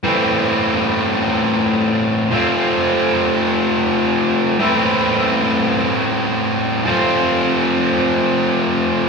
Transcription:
\new Staff \with { instrumentName = "Distorted electric guitar" } { \time 6/8 \key a \minor \tempo 4. = 53 <a, e a c' e'>2. | <f a c' f'>2. | <a, e a c' e'>2. | <f a c' f'>2. | }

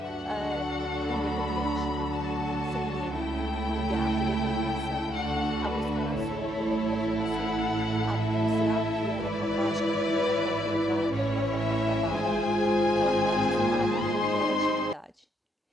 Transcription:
<<
  \new Staff \with { instrumentName = "Violin section" } { \time 3/4 \key d \major \tempo 4 = 60 fis''4 b''4 a''4 | g''2 fis''8 b'8 | cis''4 fis''4 e''4 | d''2 cis''8 e''8 |
\key f \dorian aes''2 c'''4 | }
  \new Staff \with { instrumentName = "Violin section" } { \time 3/4 \key d \major << { a'2 a'4 | a'2 a'4 | a'2 a'4 | b'2 cis''4 |
\key f \dorian c''8 c''4. c''4 | } \\ { fis'2 fis'4 | e'2 fis'4 | e'2 e'4 | e'2 e'4 |
aes'2. | } >> }
  \new Staff \with { instrumentName = "Viola section" } { \time 3/4 \key d \major << { d'2 d'4 | e'2 d'4 | e'2 e'4 | e'2 cis'4 |
\key f \dorian f'2 ees'4 | } \\ { fis2 fis4 | a2 a4 | a2 a4 | e2 e4 |
aes4 c'8 bes8 aes8 c'8 | } >> }
  \new Staff \with { instrumentName = "Cello section" } { \clef bass \time 3/4 \key d \major d2. | cis2 d4 | a,2. | gis,2 a,4 |
\key f \dorian aes,2. | }
  \new Staff \with { instrumentName = "Double bass section" } { \clef bass \time 3/4 \key d \major d,2. | cis,2 d,4 | a,,2. | gis,,2 a,,4 |
\key f \dorian aes,,2. | }
>>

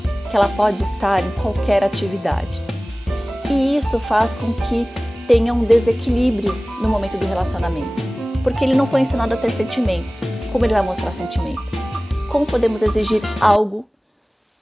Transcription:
<<
  \new Staff \with { instrumentName = "Upright piano" } { \time 4/4 \key g \mixolydian \tempo 4 = 159 d''8 e''8 <fis'' g''>4 a''8 g''8 d''8 b'8 | <g' c''>2. r4 | d''8 e''8 <fis'' g''>4 a''8 g''8 d''8 b'8 | <d'' g''>2. r4 |
r4 d'''8 b''8 a''8 g''8 e''8 d''8 | b'8 a'8 e'8 c'8 r8 <f'' aes'' a''>8 <f'' a''>8 <f'' a''>8 | <c'' e''>8 <c'' e''>8 <c'' e''>8 <d'' fis''>2 r8 | d''8 g''8 bes''8 f''8 bes''8 d'''8 g''8 d'''8 |
r8 bes''8 r4 d'''8 <bes'' d'''>4. | }
  \new Staff \with { instrumentName = "Upright piano" } { \time 4/4 \key g \mixolydian r4. <a b f'>2~ <a b f'>8 | <bes d' e'>8 r2. r8 | <a b f'>8 r2. r8 | <a b f'>1 |
<a b f'>8 r4. <a b f'>8 r4. | r8 <fis c' e'>8 r2. | <fis c' e'>2 <fis c' e'>8 r4. | <a b f'>4. <a b f'>8 r2 |
r4. <a b f'>4. r4 | }
  \new Staff \with { instrumentName = "Tenor saxophone" } { \time 4/4 \key g \mixolydian r1 | r1 | r1 | r1 |
r1 | r1 | r1 | r1 |
r2. f'8 d'8 | }
  \new Staff \with { instrumentName = "Steel-string acoustic guitar" } { \time 4/4 \key g \mixolydian << { r4 <g b f'>8 <b f'>8 r4 <g b f'>8 <b f'>8 | r4 <e bes c' e'>4 r2 | r4 <g b f'>8 <b f'>8 r4 <g b f'>8 <b f'>8 | r4 <g b f'>8 <b f'>8 r4 <g b f'>8 <b f'>8 |
r4 <g b f'>8 <b f'>8 r4 <g b f'>8 <b f'>8 | r4 <d a c' fis'>8 <c' fis'>8 r4 <d a c' fis'>8 <c' fis'>8 | r4 <d a c' fis'>8 <c' fis'>8 r4 <d a c' fis'>4 | r4 <g b f'>8 <b f'>8 r4 <g b f'>8 <b f'>8 |
r4 <g b f'>8 <b f'>8 r4 <g b f'>8 <b f'>8 | } \\ { g2 d2 | c2 e4 f4 | g2 d2 | g2 d2 |
g2 d2 | d2 a,2 | d2 a,2 | g2 d2 |
g2 d2 | } >> }
  \new Staff \with { instrumentName = "Sub bass" } { \clef bass \time 4/4 \key g \mixolydian g,,8 g,,8 b,,8 b,,8 g,,8 g,,8 d,8 f,8 | c,8 c,8 g,8 g,8 e,8 e,8 g,8 a,,8 | g,,8 g,,8 b,,8 b,,8 g,,8 g,,8 d,8 f,8 | g,,8 g,,8 d,8 d,8 b,,8 b,,8 d,8 f,8 |
g,,8 g,,8 b,,8 b,,8 g,,8 g,,8 d,8 f,8 | d,8 d,8 a,8 a,8 fis,8 fis,8 a,8 c8 | d,8 d,8 fis,8 fis,8 d,8 d,8 a,8 a,,8 | g,,8 g,,8 d,8 d,8 b,,8 b,,8 d,8 f,8 |
g,,8 g,,8 b,,8 b,,8 g,,8 g,,8 d,8 f,8 | }
  \new DrumStaff \with { instrumentName = "Drums" } \drummode { \time 4/4 <bd cymr>8 cymr8 <cymr sn>8 cymr8 <bd cymr>8 cymr8 <cymr sn>8 <bd cymr sn>8 | <bd cymr>8 cymr8 <cymr sn>8 cymr8 <bd cymr>8 cymr8 <cymr sn>8 <cymr sn>8 | <bd cymr>8 cymr8 <cymr sn>8 cymr8 <bd cymr>8 cymr8 <cymr sn>8 <cymr sn>8 | <bd cymr>8 cymr8 <cymr sn>8 cymr8 <bd cymr>8 cymr8 <cymr sn>8 <cymr sn>8 |
<bd cymr>8 cymr8 <cymr sn>8 cymr8 <bd cymr>8 cymr8 <cymr sn>8 <bd cymr>8 | <bd cymr>8 cymr8 <cymr sn>8 cymr8 <bd cymr>8 cymr8 <cymr sn>8 <cymr sn>8 | <bd cymr>8 cymr8 <cymr sn>8 cymr8 <bd cymr>8 cymr8 <cymr sn>8 <cymr sn>8 | <bd cymr>8 cymr8 <cymr sn>8 cymr8 <bd cymr>8 cymr8 <cymr sn>8 <cymr sn>8 |
<bd cymr>8 cymr8 <cymr sn>8 cymr8 \tuplet 3/2 { <bd sn>8 sn8 sn8 sn8 sn8 sn8 } | }
>>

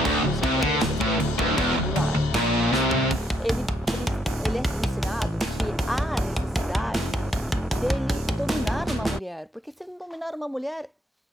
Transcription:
<<
  \new Staff \with { instrumentName = "Distorted electric guitar" } { \clef bass \time 4/4 \key c \mixolydian \tempo 4 = 157 d,8 d,8 c8 d8 d,8 a,8 d,8 d,8 | e,8 d,8 d,8 d,8 bes,4 c4 | \key d \minor r1 | r1 |
r1 | r1 | }
  \new Staff \with { instrumentName = "Distorted electric guitar" } { \clef bass \time 4/4 \key c \mixolydian d,8 d,8 c8 d8 d,8 a,8 d,8 d,8 | e,8 d,8 d,8 d,8 bes,4 c4 | \key d \minor r1 | r1 |
r1 | r1 | }
  \new Staff \with { instrumentName = "Fingered electric bass" } { \clef bass \time 4/4 \key c \mixolydian d,,8 d,,8 c,8 d,8 d,,8 a,,8 d,,8 d,,8 | e,,8 d,,8 d,,8 d,,8 bes,,4 c,4 | \key d \minor d,,8 d,,8 e,,8 d,,8 f,,8 g,,8 d,,8 f,,8 | d,,8 c,8 d,,8 a,,8 d,,8 d,,8 d,,8 d,,8 |
d,,8 d,,8 e,,8 d,,8 f,,8 g,,8 d,,8 f,,8 | d,,8 c,8 d,,8 a,,8 d,,8 d,,8 d,,8 d,,8 | }
  \new DrumStaff \with { instrumentName = "Drums" } \drummode { \time 4/4 <cymc bd>4 <cymc bd>8 bd8 <cymc sn>8 bd8 cymc8 bd8 | <cymc bd>4 cymc4 <cymc bd sn>4 sn8 tomfh8 | <hho bd>8 bd8 <hho bd>8 bd8 <hho sn>8 bd8 <hho bd>8 bd8 | <hho bd>8 bd8 <hho bd>8 bd8 <hho sn>8 bd8 <hho bd>8 bd8 |
<hho bd>8 bd8 <hho bd>8 bd8 <hho sn>8 bd8 <hho bd>8 bd8 | <hho bd>8 bd8 <hho bd>8 bd8 <hho sn>8 bd8 sn8 sn8 | }
>>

